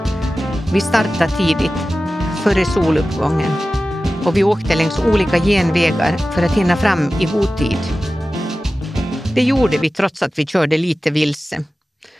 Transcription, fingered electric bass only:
X:1
M:4/4
L:1/16
Q:"Swing 16ths" 1/4=98
K:Fmix
V:1 name="Fingered electric bass" clef=bass
F,, E,, C,, z F,,2 A,, F,, z F,, z F,, F,, F,2 z | z2 F,,2 E,,2 z2 C,, z F, z A,,2 z2 | F,, E,, C,, z F,,2 A,, F,, z F,, z F,, F,, F,2 z | z2 F,,2 E,,2 z2 C,, z F, z A,,2 z2 |]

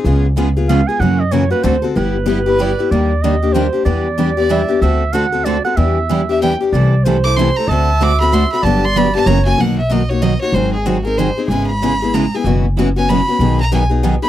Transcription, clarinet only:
X:1
M:3/4
L:1/16
Q:"Swing" 1/4=189
K:C#dor
V:1 name="Clarinet"
z8 ^e2 g2 | f2 d2 c2 B2 =c3 z | [K:G] B12 | d4 _e4 c4 |
d12 | e4 f4 d2 f2 | e8 z4 | d4 c8 |
e12 | d8 ^c4 | [K:B] z12 | z12 |
z12 | z12 | z12 |]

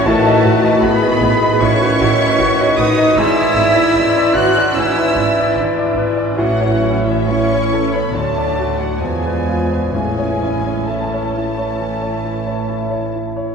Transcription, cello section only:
X:1
M:4/4
L:1/16
Q:1/4=72
K:A
V:1 name="Cello section"
A,4 B,4 C6 ^D2 | E6 F2 E4 z4 | F,3 E, C3 B, A,3 F, G,4 | G,4 A,8- A,2 z2 |]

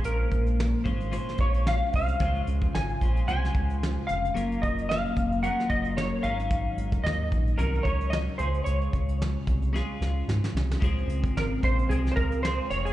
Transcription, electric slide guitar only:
X:1
M:4/4
L:1/16
Q:"Swing 16ths" 1/4=111
K:Db
V:1 name="Electric slide guitar"
B6 z4 d2 f2 f2- | f2 z2 a4 a6 f2- | f2 e2 f4 g2 e2 d2 f2- | f4 e4 B2 d2 e2 c2 |
d12- d2 z2 | z4 B2 c2 A3/2 c/2 B2 c2 d A |]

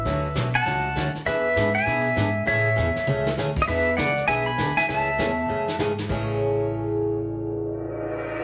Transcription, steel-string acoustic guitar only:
X:1
M:4/4
L:1/8
Q:"Swing" 1/4=199
K:A
V:1 name="Steel-string acoustic guitar"
[D,F,A,CF] z [D,F,A,CF] z [D,F,A,CF] z [D,F,A,CF] z | [E,B,DG] z [E,B,DG] z [E,B,DG] z [E,B,DG] z | [C,E,A,CG] z [C,E,A,CG] z [C,E,A,CG] z [C,E,A,CG] z | [E,B,DG] z [E,B,DG] z [E,B,DG] z [E,B,DG] z |
[C,E,A,CG] z [C,E,A,CG] z [C,E,A,CG] z [C,E,A,CG] z | [A,,C,E,A,CG]8- | [A,,C,E,A,CG]8 |]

